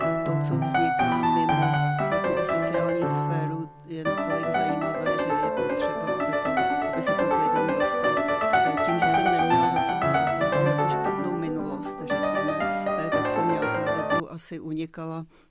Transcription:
0.00 E3 E4 E5
0.25 D3
0.51 C3
0.62 G5
0.74 F#5
0.99 B2 G4 G5
1.12 B5
1.23 A5
1.49 D3 G5
1.62 F#5
1.73 F#5
1.98 G3 G4 E5
2.11 D5
2.24 F#3 C5
2.37 D5
2.49 E3 E5
2.62 D5
2.74 E3 C5
2.89 C5
3.02 D3 D4 F#4 A4
4.05 G3 D5
4.17 D4 E5
4.30 G4 D5
4.43 B3 E5
4.54 G3 F#5
4.68 D4 D5
4.81 G4 E5
4.94 B3 C5
5.06 F#3 D5
5.19 D4 C5
5.30 A4
5.43 A3 C5
5.57 F#3 B4
5.69 D4 C5
5.81 A4 D5
5.95 A3
6.07 F#3 D5
6.20 D4 E5
6.33 A4 D5
6.45 C4 E5
6.57 F#3 F#5
6.70 D4
6.82 A4 E5
6.93 C4 C5
7.07 G3 D5
7.19 D4 C5
7.31 G4 A4
7.44 B3
7.55 G3 B4
7.68 D4 C5
7.80 G4 D5
7.93 B3
8.04 F#3 D5
8.17 D4 E5
8.28 A4 D5
8.41 A3 E5
8.53 F#3 F#5
8.65 D4 D5
8.77 A4 E5
8.89 A3 G5
9.02 E3 F#5
9.14 E4 G5
9.26 G4 F#5
9.39 B3 G5
9.50 C3 A5
9.63 C4 F#5
9.76 E4 G5
9.89 G3 F#5
10.02 C#3 E5
10.14 A#3 F#5
10.27 E4 E5
10.41 G3 D5
10.52 D3 C5
10.66 D4 D5
10.78 F#4 A4
10.91 A3 F#4
11.05 G3 G4
11.18 D4
11.32 G4
11.45 B3
11.59 G3
11.72 D4
11.85 G4
11.98 B3
12.10 G3 D4 G4 D5
12.23 D#5
12.35 G4 D5
12.48 D#5
12.60 G3 F5
12.86 G4 D#5
13.12 A2 D4 F#4 D5
13.25 C5
13.36 A3 A4
13.49 C5
13.62 A2 A#4
13.74 C5
13.87 A3 D5
13.98 D#5
14.10 G2 D4 G4 D5

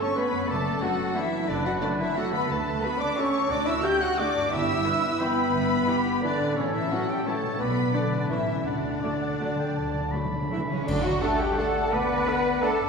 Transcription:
Already playing: G2 C#4 E4 A4
0.00 C#4 C#5 C#6
0.15 A3 B3 C#4 B4 C#5 B5
0.32 F#2
0.36 D4
0.40 F#4
0.45 A3 A4
0.49 F#1 A3 D5 A5
0.81 F#3 A3 D4 F#4 A4 F#5
1.15 E3 A3 D4 E4 E5
1.48 F#1 D3 D4 B4 D5
1.65 F#3 F#4 F#5
1.81 D3 A3 D4 D5
2.00 E3 E4 E5
2.17 F#3 A3 D4 F#4 A4 F#5
2.32 D3 B3 B4 B5
2.36 D4
2.41 F#4
2.45 A3 A4
2.50 D2 A3 A4 B4 A5
2.81 A3 B3 F#4 B4 B5
2.98 D4 D5 D6
3.16 A3 C#4 F#4 A4 C#5 C#6
3.49 D2 D4 F#4 D5 D6
3.65 E4 E5 E6
3.83 A3 F#4 G4 G5 G6
4.01 F#4 F#5 F#6
4.17 A3 D4 F#4 D5 D6
4.35 G2
4.39 B3
4.44 E4
4.52 G1 E4 G4 E5 E6
4.86 E3 E4 B4
5.21 E3 B3 E4 B4 G5 B5
5.54 G1 E5
5.88 E3 E4 G4
6.22 D3 E3 D4 E4 B4 D5
6.39 A2
6.44 C#4
6.48 E4
6.53 A2 C#3 A4
6.57 A1 C#3 C#4 C#5
6.72 E3 E4 E5
6.89 E3 F#3 C#4 F#4 F#5
7.08 G3 G4 G5
7.23 E3 A3 C#4 A4 C#5 A5
7.28 A5
7.42 B2
7.46 B3
7.51 D4
7.55 B3 F#4
7.60 B1 B3 B4 D5 B5
7.93 D3 D4 B4 D5
8.12 A2
8.17 C#4
8.21 E4
8.26 E4 A4
8.30 A1 E3 C#4 E4 E5
8.48 D3
8.52 D4
8.57 F#4
8.61 D4 A4
8.66 D2 D3 D4 D5 F#5
8.73 D3
8.81 D3
8.89 D3
8.97 D3
9.02 D3 F#3 A3 D5
9.21 D3 F#5
9.31 D3
9.39 D3 F#3 A3
9.47 D3
9.56 D3 G5
9.71 D3
9.76 D2 D3 A5
9.85 D3
9.94 D3
10.00 D3
10.08 D3 B5
10.13 D3 F#3 A3
10.25 D3
10.32 D3
10.41 D3
10.49 D3 E3 F#3 A3 E4 E5
10.57 D3
10.65 D3
10.70 C#3 D3 C#4 C#5
10.74 D4
10.79 F#4
10.84 D4 A4 D5
10.88 D2 D3 F#5, concert bass drum, crash
11.04 F#3 F#4 F#5
11.22 A3 D4 A4 D5 F#5 A5
11.40 G3 G4 G5
11.58 A3 D4 A4 D5 F#5 A5
11.91 D2 B3 B4 D5 B5
12.26 D4 A4 D5 F#5
12.62 A3 D4 A4 D5 F#5 A5
12.79 G2
12.84 D4

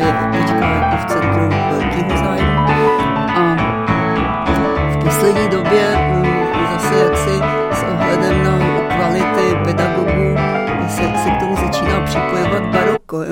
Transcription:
Already playing: G5
0.03 A1 A2 E3
0.32 A2 E3 F#3 A3 C#4 E4
0.50 C#4 E4 G5, muted upright bass stroke
0.61 E1 A2 B2 E3 F5
0.82 G5
0.91 A2 F#3 F5
1.10 F4 D5, muted upright bass stroke
1.21 G1 G2 D3
1.50 G2 D3 E3 G3 B3 G4
1.68 B3 G4, muted upright bass stroke
1.79 B1 G2 B2 D3
1.99 muted upright bass stroke
2.09 C#2 G2 C#3 E3
2.29 muted upright bass stroke
2.38 D2 D3 A3
2.57 B5
2.64 D3 A3 D4 F#4 G#5
2.69 D3 B3 A5
2.82 F#4 A#5
2.87 D4 B5, muted upright bass stroke
2.98 A1 C#3 D3 A3
3.16 A5
3.28 B2 D3 B3
3.47 muted upright bass stroke
3.57 A1 A2 E3
3.76 muted upright bass stroke
3.86 A1 A2 E3 F#3 A3 C#4 E4
4.05 muted upright bass stroke
4.16 B1 E2 A2 E3
4.35 muted upright bass stroke
4.45 C#2 A2 E3 F#3 A3 C#4 E4
4.63 C#4 E4 D5, muted upright bass stroke
4.75 D2 D3 A3
5.05 D3 A3 B3 D4 F#4 E5
5.24 D4 F#4, muted upright bass stroke
5.35 A1 A2 D3 A3 D5
5.64 D3 A3 B3 D4 F#4 E5
5.83 D4 F#4, muted upright bass stroke
5.93 D2 D3 A3 F#5
6.24 D3 A3 B3 D4 F#4
6.41 D4 F#4 A5, muted upright bass stroke
6.51 A1 A2 D3 A3 A5
6.82 D3 A3 B3 D4 F#4
7.00 D4 F#4 D5, muted upright bass stroke
7.11 D2 D3 A3
7.41 D3 A3 B3 D4 F#4 E5
7.60 D4 F#4, muted upright bass stroke
7.70 A1 A2 D3 A3 D5
8.00 D3 A3 B3 D4 F#4 E5
8.18 D4 F#4, muted upright bass stroke
8.29 D2 D3 A3 D5
8.59 D3 A3 B3 D4 F#4
8.77 D4 F#4 E5, muted upright bass stroke
8.89 A1 A2 D3 A3 F#5
9.19 D3 A3 B3 D4 F#4
9.36 D4 F#4 D5, muted upright bass stroke
9.48 G1 G2 D3
9.77 G2 D3 E3 G3 B3 G4 E5
9.96 B3 G4, muted upright bass stroke
10.06 D2 G2 D3 D5
10.36 G2 D3 E3 G3 B3 G4 E5
10.54 B3 G4 F5, muted upright bass stroke
10.67 G#1 G#2 D#3
10.86 muted upright bass stroke
10.97 A#1 G#2 F3 G#3 B3 F4 G#4
11.14 F4 G#4 G#5
11.25 B1 G#2 B2 D#3 G#5
11.44 muted upright bass stroke
11.56 C#2 G#2 C#3 F3
11.73 D5, muted upright bass stroke
11.85 D2 D3 A3
12.14 D3 A3 B3 D4 F#4 E5
12.33 muted upright bass stroke
12.43 A1 A2 D3 A3 D5
12.72 D3 A3 B3 D4 F#4 E5
12.91 D4 F#4 F#5, muted upright bass stroke

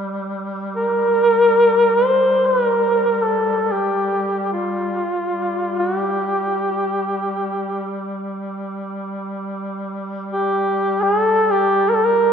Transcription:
Already playing: G3
0.77 A#4
2.04 C5
2.46 B4
2.66 A#4
3.22 A4
3.71 G4
4.53 F4
5.25 G3
5.79 F#4
5.98 G4
10.32 G4
11.03 G#4
11.21 A4
11.51 G4
11.89 A#4
11.95 A4
12.05 A#4

